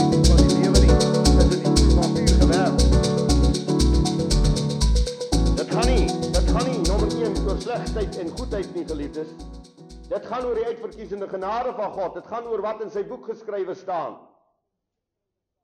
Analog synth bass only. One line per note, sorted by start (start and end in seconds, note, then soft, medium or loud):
0.24 0.44 B1 loud
0.75 0.95 B1 loud
1.26 1.46 B1 loud
1.76 1.97 B1 medium
2.27 2.48 B1 loud
2.78 2.98 B1 medium
3.29 3.49 B1 loud
3.80 4.00 B1 medium
4.31 4.51 F#1 medium
4.81 5.02 A1 loud
5.32 5.53 A1 loud
5.83 6.04 A1 medium
6.34 6.54 A1 loud
6.85 7.05 A1 loud
7.36 7.56 A1 loud
7.86 8.07 A1 medium
8.37 8.58 A1 loud
8.88 9.09 A1 medium
9.39 9.59 A1 loud
9.90 10.10 A1 medium
10.41 10.61 A1 loud
10.92 11.12 A1 medium
11.43 11.63 A1 loud
11.93 12.14 A1 medium
12.44 12.65 A1 medium
12.95 13.15 A1 loud